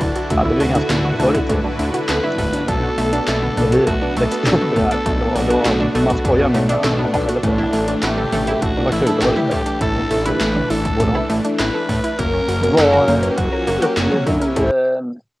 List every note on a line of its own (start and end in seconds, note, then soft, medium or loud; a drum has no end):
0.00 0.12 D1 medium
0.00 2.64 D3 medium
0.00 0.27 D4 medium
0.00 0.32 D4 loud
0.00 12.15 D4 medium
0.00 0.27 E4 medium
0.00 2.64 E4 medium
0.00 0.12 E4 medium
0.00 0.27 F#4 medium
0.00 2.64 F#4 medium
0.00 0.28 A4 medium
0.00 0.27 B4 medium
0.00 kick loud
0.00 open hi-hat medium
0.16 0.22 F#4 medium
0.16 closed hi-hat medium
0.30 0.52 D2 loud
0.30 0.42 A3 loud
0.30 0.72 D4 medium
0.30 0.62 E4 medium
0.30 0.72 E4 medium
0.30 0.72 F#4 medium
0.30 0.72 A4 loud
0.30 2.66 B4 medium
0.30 kick loud
0.30 closed hi-hat loud
0.45 0.57 E4 loud
0.60 0.82 D2 medium
0.60 0.72 A3 loud
0.60 1.82 F#4 loud
0.60 open hi-hat medium
0.75 0.89 D4 medium
0.75 0.90 D4 loud
0.75 0.90 E4 medium
0.75 0.90 F#4 medium
0.75 0.90 A4 loud
0.75 closed hi-hat medium
0.90 1.12 D2 medium
0.90 1.01 E4 medium
0.90 snare loud
0.90 clap loud
0.90 closed hi-hat loud
1.05 1.12 F#4 medium
1.05 mid tom medium
1.20 1.42 D2 medium
1.20 1.31 A3 loud
1.20 1.61 D4 medium
1.20 1.61 E4 medium
1.20 1.61 F#4 medium
1.20 1.61 A4 loud
1.20 open hi-hat medium
1.34 1.46 E4 loud
1.34 kick loud
1.34 closed hi-hat medium
1.49 1.60 D2 loud
1.49 1.61 A3 loud
1.49 kick loud
1.49 closed hi-hat loud
1.64 1.78 D4 medium
1.64 1.73 D4 medium
1.64 1.73 E4 medium
1.64 1.73 F#4 medium
1.64 1.73 B4 medium
1.79 1.90 D2 medium
1.79 1.90 E4 medium
1.79 open hi-hat medium
1.94 2.20 D4 loud
1.94 2.20 E4 medium
1.94 2.01 F#4 medium
1.94 2.20 F#4 medium
1.94 2.20 A4 loud
1.94 closed hi-hat medium
2.09 2.20 D2 medium
2.09 2.20 A3 loud
2.09 2.70 B4 loud
2.09 snare loud
2.09 clap loud
2.09 closed hi-hat loud
2.24 2.65 D4 medium
2.24 2.35 E4 loud
2.24 2.65 E4 medium
2.24 2.65 F#4 medium
2.24 2.65 B4 medium
2.38 2.49 D1 medium
2.38 2.50 A3 loud
2.38 kick medium
2.38 open hi-hat medium
2.53 2.67 D4 medium
2.53 closed hi-hat medium
2.68 2.90 B1 loud
2.68 12.15 A3 medium
2.68 7.39 B3 medium
2.68 3.09 B3 medium
2.68 2.79 D4 medium
2.68 3.09 D4 medium
2.68 3.09 F#4 medium
2.68 3.09 A4 loud
2.68 3.27 A4 loud
2.68 kick loud
2.68 closed hi-hat loud
2.83 2.90 F#4 medium
2.98 3.20 B1 medium
2.98 3.09 A3 loud
2.98 open hi-hat medium
3.13 3.27 B3 loud
3.13 3.24 D4 loud
3.13 3.27 D4 medium
3.13 3.27 F#4 medium
3.13 3.27 A4 loud
3.13 closed hi-hat medium
3.28 3.50 B1 medium
3.28 3.39 A3 loud
3.28 3.83 A4 loud
3.28 snare loud
3.28 clap loud
3.28 closed hi-hat loud
3.42 3.57 B3 medium
3.42 mid tom medium
3.57 3.79 B1 medium
3.57 3.98 B3 medium
3.57 3.69 D4 medium
3.57 3.98 D4 medium
3.57 3.98 F#4 medium
3.57 3.98 A4 loud
3.57 mid tom medium
3.57 open hi-hat medium
3.72 3.79 F#4 medium
3.72 closed hi-hat medium
3.87 3.98 B1 loud
3.87 3.98 A3 loud
3.87 4.18 F#4 loud
3.87 kick loud
3.87 closed hi-hat loud
4.02 4.11 B3 medium
4.02 4.13 D4 loud
4.02 4.11 D4 medium
4.02 4.11 F#4 medium
4.02 4.11 B4 medium
4.17 4.28 B1 medium
4.17 4.28 A3 loud
4.17 4.91 A4 loud
4.17 open hi-hat medium
4.32 4.46 B3 medium
4.32 4.58 B3 loud
4.32 4.58 D4 medium
4.32 4.58 F#4 medium
4.32 4.58 A4 loud
4.32 closed hi-hat medium
4.46 4.57 B1 medium
4.46 4.58 D4 medium
4.46 snare loud
4.46 clap loud
4.46 closed hi-hat loud
4.61 5.02 B3 medium
4.61 5.02 D4 medium
4.61 5.02 F#4 medium
4.61 4.68 F#4 medium
4.61 5.02 B4 medium
4.61 mid tom medium
4.76 4.87 F#1 medium
4.76 4.87 A3 loud
4.76 kick loud
4.76 open hi-hat medium
4.91 5.02 D4 loud
4.91 5.37 A4 loud
4.91 closed hi-hat medium
5.06 5.28 B1 medium
5.06 5.17 A3 loud
5.06 5.47 B3 medium
5.06 5.47 D4 medium
5.06 5.47 F#4 medium
5.06 5.47 A4 medium
5.06 kick loud
5.06 closed hi-hat medium
5.21 5.35 B3 medium
5.36 5.58 B1 loud
5.36 5.47 D4 medium
5.36 5.95 F#4 loud
5.36 open hi-hat medium
5.50 5.65 B3 loud
5.50 5.65 D4 medium
5.50 5.57 F#4 medium
5.50 5.65 F#4 loud
5.50 5.65 A4 loud
5.50 closed hi-hat medium
5.65 5.87 B1 medium
5.65 5.76 A3 loud
5.65 snare loud
5.65 clap loud
5.65 closed hi-hat loud
5.80 5.91 D4 loud
5.80 mid tom medium
5.95 6.17 B1 medium
5.95 6.06 A3 loud
5.95 6.36 B3 medium
5.95 6.36 D4 medium
5.95 6.36 F#4 medium
5.95 6.53 F#4 medium
5.95 6.36 A4 loud
5.95 open hi-hat medium
6.10 6.24 B3 medium
6.10 kick loud
6.10 closed hi-hat medium
6.25 6.47 F#1 loud
6.25 6.36 D4 medium
6.25 kick loud
6.25 closed hi-hat medium
6.39 6.49 B3 medium
6.39 6.48 D4 medium
6.39 6.46 F#4 medium
6.39 6.49 F#4 medium
6.39 6.49 B4 medium
6.54 6.76 B1 medium
6.54 6.66 A3 loud
6.54 6.63 B3 medium
6.54 6.63 D4 medium
6.54 6.63 F#4 medium
6.54 6.63 C#5 loud
6.54 open hi-hat medium
6.69 6.80 D4 loud
6.69 closed hi-hat medium
6.84 7.06 B1 medium
6.84 6.95 A3 loud
6.84 7.40 D4 medium
6.84 snare loud
6.84 clap medium
6.84 closed hi-hat medium
6.99 7.13 B3 medium
6.99 7.08 B3 medium
6.99 7.08 D4 medium
6.99 7.08 F#4 medium
6.99 7.08 B4 loud
7.14 7.25 B1 loud
7.14 7.28 B3 loud
7.14 7.25 D4 medium
7.14 7.28 D4 medium
7.14 7.28 F#4 loud
7.14 7.28 A4 loud
7.14 kick medium
7.14 open hi-hat medium
7.28 7.35 F#4 medium
7.28 closed hi-hat medium
7.43 7.65 A1 medium
7.43 12.15 E3 medium
7.43 7.55 A3 loud
7.43 7.84 A3 medium
7.43 7.84 D4 medium
7.43 7.99 D4 loud
7.43 7.84 E4 medium
7.43 7.84 A4 medium
7.43 kick loud
7.43 closed hi-hat medium
7.58 7.69 E4 loud
7.73 7.95 A1 loud
7.73 7.84 A3 loud
7.73 open hi-hat medium
7.88 8.02 A3 loud
7.88 8.02 D4 medium
7.88 8.03 D4 medium
7.88 8.02 E4 medium
7.88 8.03 A4 loud
7.88 closed hi-hat medium
8.03 8.25 A1 medium
8.03 8.14 E4 medium
8.03 8.64 G4 medium
8.03 snare loud
8.03 clap loud
8.03 closed hi-hat medium
8.18 8.24 A4 medium
8.18 mid tom medium
8.32 8.55 A1 medium
8.32 8.44 A3 loud
8.32 8.74 A3 medium
8.32 8.74 D4 medium
8.32 8.74 E4 medium
8.32 8.74 A4 medium
8.32 mid tom medium
8.32 open hi-hat medium
8.47 8.59 E4 loud
8.47 closed hi-hat medium
8.62 8.73 A1 loud
8.62 8.73 A3 loud
8.62 8.94 F#4 loud
8.62 kick loud
8.62 closed hi-hat medium
8.77 8.86 A3 medium
8.77 8.91 D4 medium
8.77 8.86 D4 medium
8.77 8.86 E4 medium
8.77 8.86 B4 medium
8.92 9.03 A1 medium
8.92 9.03 E4 medium
8.92 9.24 E4 medium
8.92 open hi-hat medium
9.07 9.33 A3 loud
9.07 9.33 D4 loud
9.07 9.33 E4 medium
9.07 9.13 A4 medium
9.07 9.33 A4 loud
9.07 closed hi-hat medium
9.21 9.33 A1 medium
9.21 9.33 A3 loud
9.21 9.81 G4 loud
9.21 snare loud
9.21 clap medium
9.21 closed hi-hat medium
9.36 9.78 A3 medium
9.36 9.78 D4 medium
9.36 9.48 E4 loud
9.36 9.78 E4 medium
9.36 9.78 B4 medium
9.36 mid tom loud
9.51 9.62 A2 medium
9.51 9.62 A3 loud
9.51 kick loud
9.51 open hi-hat medium
9.66 9.80 D4 medium
9.66 closed hi-hat medium
9.81 10.03 A1 loud
9.81 10.22 A3 medium
9.81 10.22 D4 medium
9.81 9.92 E4 medium
9.81 10.22 E4 medium
9.81 10.22 A4 medium
9.81 10.28 A4 loud
9.81 kick loud
9.81 closed hi-hat medium
9.96 10.03 A4 medium
10.11 10.33 A1 medium
10.11 10.22 A3 loud
10.11 open hi-hat medium
10.25 10.40 A3 loud
10.25 10.40 D4 medium
10.25 10.37 E4 loud
10.25 10.40 E4 medium
10.25 10.40 A4 loud
10.25 10.72 B4 loud
10.25 closed hi-hat medium
10.40 10.62 A1 medium
10.40 10.52 A3 loud
10.40 snare loud
10.40 clap loud
10.40 closed hi-hat medium
10.55 10.69 D4 medium
10.55 mid tom medium
10.70 10.92 A1 medium
10.70 11.11 A3 medium
10.70 11.11 D4 medium
10.70 10.81 E4 medium
10.70 11.11 E4 medium
10.70 11.11 A4 loud
10.70 11.32 A4 loud
10.70 open hi-hat medium
10.85 10.92 A4 medium
10.85 kick loud
10.85 closed hi-hat medium
11.00 11.11 A1 loud
11.00 11.11 A3 loud
11.00 kick loud
11.00 closed hi-hat medium
11.15 11.24 A3 medium
11.15 11.24 D4 medium
11.15 11.26 E4 loud
11.15 11.24 E4 medium
11.15 11.24 B4 medium
11.29 11.41 A1 medium
11.29 11.41 A3 loud
11.29 open hi-hat medium
11.44 11.71 A3 loud
11.44 11.59 D4 medium
11.44 11.71 D4 medium
11.44 11.71 E4 medium
11.44 11.71 A4 loud
11.44 closed hi-hat medium
11.59 11.70 A1 medium
11.59 11.70 E4 medium
11.59 12.20 B4 loud
11.59 snare loud
11.59 clap loud
11.59 closed hi-hat medium
11.74 12.15 A3 medium
11.74 12.15 D4 medium
11.74 12.15 E4 medium
11.74 11.81 A4 medium
11.74 12.15 B4 medium
11.89 12.00 A2 medium
11.89 12.00 A3 loud
11.89 kick medium
11.89 open hi-hat medium
12.04 12.15 E4 loud
12.04 closed hi-hat medium
12.18 12.41 F#1 loud
12.18 14.54 F#3 medium
12.18 12.30 A#3 loud
12.18 12.60 A#3 medium
12.18 14.54 A#3 medium
12.18 14.71 C#4 medium
12.18 12.60 C#4 medium
12.18 12.60 F#4 medium
12.18 12.77 A#4 loud
12.18 12.60 A#4 medium
12.18 kick loud
12.18 closed hi-hat medium
12.33 12.48 C#4 medium
12.48 12.70 F#1 medium
12.48 12.60 F#4 medium
12.48 open hi-hat medium
12.63 12.78 A#3 loud
12.63 12.78 C#4 medium
12.63 12.78 F#4 medium
12.63 12.70 A#4 medium
12.63 12.78 A#4 loud
12.63 closed hi-hat medium
12.78 13.00 F#1 medium
12.78 12.89 A#3 loud
12.78 13.27 A#4 loud
12.78 snare loud
12.78 clap loud
12.78 closed hi-hat medium
12.93 13.04 F#4 loud
12.93 mid tom medium
13.08 13.30 F#1 medium
13.08 13.19 A#3 loud
13.08 13.49 A#3 medium
13.08 13.49 C#4 medium
13.08 13.49 F#4 medium
13.08 13.49 A#4 loud
13.08 mid tom medium
13.08 open hi-hat medium
13.23 13.37 C#4 medium
13.23 closed hi-hat medium
13.30 13.38 G4 medium
13.37 13.48 F#1 loud
13.37 13.83 F#4 loud
13.37 13.49 F#4 medium
13.37 kick loud
13.37 closed hi-hat medium
13.52 13.61 A#3 medium
13.52 13.61 C#4 medium
13.52 13.61 F#4 medium
13.52 13.59 A#4 medium
13.52 13.61 C#5 medium
13.67 13.78 F#1 medium
13.67 13.78 A#3 loud
13.67 open hi-hat medium
13.82 14.08 A#3 loud
13.82 14.08 C#4 medium
13.82 13.93 F#4 loud
13.82 14.08 F#4 medium
13.82 13.96 G4 medium
13.82 14.08 A#4 loud
13.82 closed hi-hat medium
13.96 14.08 F#1 medium
13.96 14.08 A#3 loud
13.96 14.24 F#4 loud
13.96 snare loud
13.96 clap loud
13.96 closed hi-hat loud
14.12 14.53 A#3 medium
14.12 14.26 C#4 medium
14.12 14.53 C#4 medium
14.12 14.53 F#4 medium
14.12 14.53 C#5 medium
14.12 mid tom medium
14.26 14.38 F#2 medium
14.26 14.71 E4 medium
14.26 14.38 F#4 medium
14.26 kick loud
14.26 open hi-hat medium
14.41 14.48 A#4 medium
14.41 closed hi-hat medium
14.56 14.71 A1 loud
14.56 14.71 E3 medium
14.56 14.67 A3 loud
14.56 14.71 A3 medium
14.56 14.71 C#4 medium
14.56 14.71 E4 medium
14.56 14.71 A4 medium
14.56 kick loud
14.56 closed hi-hat loud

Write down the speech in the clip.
hade vi ganska mycket förr i tiden. Eh, när vi växte upp i det här. Det var, det var, man skojar mer med dem än vad man skällde på dem i alla fall. Och det var kul, det var respekt ömsesidigt mot båda hållen. Vad eh, upplever ni eh,